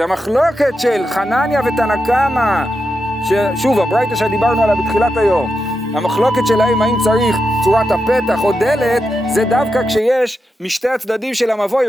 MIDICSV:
0, 0, Header, 1, 3, 480
1, 0, Start_track
1, 0, Key_signature, 2, "major"
1, 0, Tempo, 500000
1, 9579, End_track
2, 0, Start_track
2, 0, Title_t, "Pan flute"
2, 0, Program_c, 0, 75
2, 689, Note_on_c, 0, 81, 55
2, 748, Note_on_c, 0, 78, 73
2, 763, Note_off_c, 0, 81, 0
2, 1537, Note_on_c, 0, 81, 70
2, 1551, Note_off_c, 0, 78, 0
2, 3536, Note_off_c, 0, 81, 0
2, 3542, Note_on_c, 0, 81, 92
2, 5501, Note_off_c, 0, 81, 0
2, 5789, Note_on_c, 0, 83, 91
2, 6908, Note_on_c, 0, 81, 90
2, 6922, Note_off_c, 0, 83, 0
2, 8010, Note_off_c, 0, 81, 0
2, 8016, Note_on_c, 0, 81, 78
2, 8171, Note_on_c, 0, 78, 72
2, 8185, Note_off_c, 0, 81, 0
2, 8301, Note_on_c, 0, 76, 67
2, 8315, Note_off_c, 0, 78, 0
2, 8415, Note_on_c, 0, 74, 68
2, 8429, Note_off_c, 0, 76, 0
2, 8534, Note_on_c, 0, 78, 73
2, 8548, Note_off_c, 0, 74, 0
2, 8648, Note_on_c, 0, 76, 76
2, 8662, Note_off_c, 0, 78, 0
2, 8732, Note_on_c, 0, 74, 72
2, 8746, Note_off_c, 0, 76, 0
2, 8861, Note_on_c, 0, 78, 67
2, 8875, Note_off_c, 0, 74, 0
2, 9005, Note_on_c, 0, 76, 71
2, 9019, Note_off_c, 0, 78, 0
2, 9579, Note_off_c, 0, 76, 0
2, 9579, End_track
3, 0, Start_track
3, 0, Title_t, "Ambient pad"
3, 0, Program_c, 1, 92
3, 0, Note_on_c, 1, 38, 67
3, 0, Note_on_c, 1, 45, 66
3, 9579, Note_off_c, 1, 38, 0
3, 9579, Note_off_c, 1, 45, 0
3, 9579, End_track
0, 0, End_of_file